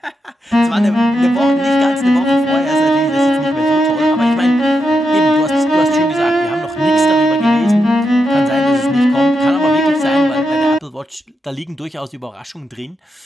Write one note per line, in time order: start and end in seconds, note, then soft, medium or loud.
0.52 0.69 A#3 loud
0.73 0.90 G#3 medium
0.95 1.12 A#3 medium
1.16 1.33 B3 medium
1.38 1.55 C#4 medium
1.60 2.00 C#4 medium
2.03 2.20 B3 medium
2.25 2.41 C#4 medium
2.46 2.63 C#4 medium
2.68 3.08 D#4 medium
3.11 3.41 C#4 medium
3.43 3.52 C#4 medium
3.54 3.95 D#4 medium
3.97 4.14 D#4 medium
4.19 4.36 A#3 medium
4.40 4.57 B3 medium
4.62 4.79 C#4 medium
4.83 5.00 D#4 medium
5.05 5.46 D#4 medium
5.48 5.65 C#4 medium
5.70 5.87 D#4 loud
5.91 6.08 D#4 medium
6.13 6.54 F4 medium
6.78 7.39 D#4 medium
7.42 7.59 A#3 medium
7.64 7.81 G#3 medium
7.85 8.02 A#3 medium
8.07 8.24 B3 medium
8.29 8.46 C#4 medium
8.50 8.91 C#4 medium
8.94 9.10 B3 medium
9.15 9.32 C#4 medium
9.37 9.54 C#4 medium
9.58 9.99 D#4 medium
10.02 10.32 C#4 medium
10.34 10.42 C#4 medium
10.45 10.79 D#4 medium